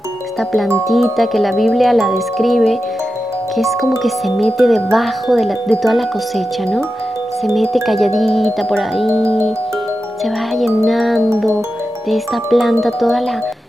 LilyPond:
\new Staff \with { instrumentName = "Music box" } { \time 6/8 \key fis \major \tempo 4. = 62 << { ais''4 cis'''8 dis'''4. | cis'''4. ais''4 cis'''8 | dis'''4 fis'''8 gis'''4. | fis'''4. dis'''4. |
\key ces \lydian aes'''4. fis'''4. | f'''4. ees'''8 r8 aes''8 | bes''4 d'''8 dis'''4. | } \\ { fis'16 cis''16 fis''16 cis''16 fis''16 cis''16 dis''16 cis''16 fis''16 cis''16 fis''16 cis''16 | ais'16 cis''16 fis''16 cis''16 fis''16 cis''16 dis''16 cis''16 fis''16 cis''16 fis''16 cis''16 | b'16 fis''16 b'16 fis''16 b'16 fis''16 gis''16 fis''16 b'16 fis''16 b'16 fis''16 | dis'16 fis''16 b'16 fis''16 b'16 fis''16 gis''16 fis''16 b'16 fis''16 b'16 fis''16 |
b'16 fis''16 dis''16 fis''16 dis''16 fis''16 aes''16 fis''16 dis''16 fis''16 dis''16 fis''16 | aes'16 ees''16 aes''16 ees''16 aes''16 ees''16 f''16 ees''16 aes''16 ees''8 ees''16 | bes'16 d''16 aes''16 d''16 aes''16 d''16 b'16 dis''16 fis''16 dis''16 fis''16 dis''16 | } >> }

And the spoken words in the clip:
Esta plantita que la Biblia la describe, que es como que se mete debajo de, toda la cosecha, ¿no? Se mete calladita por ahí, se va llenando de esta planta toda la,